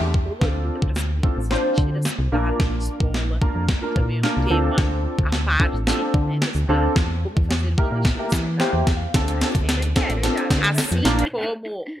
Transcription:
0.01 fm bass E2
0.14 kick
0.41 fm bass D2, grand piano C4 D4 F4 A4, kick, snare
0.82 fm bass D2, kick
0.96 snare
1.23 grand piano C4 D4 F4 A4, kick
1.37 fm bass A1
1.50 grand piano C4 D4 F4 C5, snare
1.78 fm bass D3, kick
2.05 snare
2.19 fm bass C2
2.32 fm bass A#1, grand piano A#3 D4 F4 A#4
2.60 fm bass A#1, kick, snare
3.00 fm bass A#1, kick
3.14 snare
3.41 grand piano A#3 D4 F4 A#4, kick
3.55 fm bass F2
3.69 kick, snare
3.82 grand piano A#3 D4 F4 A#4
3.96 fm bass A#2, kick
4.23 grand piano A#3 D4 F4 A#4, snare
4.37 fm bass C2
4.50 fm bass D2, grand piano C4 D4 F4 A4
4.78 fm bass D2, kick, snare
5.19 fm bass D2, kick
5.32 snare
5.60 grand piano C4 D4 F4 A4, kick
5.73 fm bass A1
5.87 grand piano C4 D4 F4 A4, snare
6.14 fm bass D3, kick
6.42 snare
6.55 fm bass D2
6.69 fm bass D2, grand piano C4 D4 F4 A4
6.96 fm bass E2, kick, snare
7.37 fm bass E2, kick
7.51 snare
7.78 grand piano A#3 E4 G4 A#4, kick
7.92 fm bass A#2
8.05 kick, snare
8.18 grand piano A#3 E4 G4 A#4
8.32 fm bass E3, kick, snare
8.60 grand piano A#3 E4 G4 C5 G5, snare
8.73 fm bass E2
8.87 fm bass E2, kick, snare
8.96 grand piano F5
9.14 fm bass D2, grand piano C4 D4 F4 A4, kick, snare, closed hi-hat
9.28 closed hi-hat
9.41 snare, closed hi-hat
9.55 fm bass D2, kick, closed hi-hat
9.69 snare, closed hi-hat
9.82 closed hi-hat
9.96 grand piano C4 D4 F4 A4, kick, snare, closed hi-hat
10.10 fm bass A1, closed hi-hat
10.23 grand piano C4 D4 F4 A4, snare, closed hi-hat
10.37 closed hi-hat
10.50 fm bass D3, kick, snare, closed hi-hat
10.64 closed hi-hat
10.78 snare, closed hi-hat
10.92 fm bass F2, closed hi-hat
11.05 fm bass A#1, grand piano A#3 D4 F4 A#4, snare, closed hi-hat
11.19 closed hi-hat

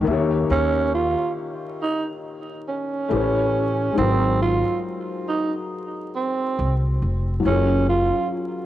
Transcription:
0.01 felt piano D#3 A#3
0.07 upright bass D#2, felt piano G4 E5
0.13 felt piano C#5
0.50 upright bass D#2, tenor saxophone C#4
0.95 tenor saxophone F4
1.82 tenor saxophone D#4
2.68 tenor saxophone C#4
3.08 upright bass A1, felt piano A3 E4 G4
3.13 felt piano B4 C5
3.21 felt piano C#5
3.92 felt piano G#3 D#4
3.97 upright bass G#1, felt piano F#3 A#4, tenor saxophone C4
4.04 felt piano B4
4.10 felt piano C5
4.42 tenor saxophone F4
5.29 tenor saxophone D#4
6.16 tenor saxophone C4
6.59 upright bass C2
7.02 upright bass F1
7.40 felt piano F#3 C#4
7.45 upright bass F#1, tenor saxophone C#4, felt piano F4 G#4
7.52 felt piano A#4
7.89 tenor saxophone F4

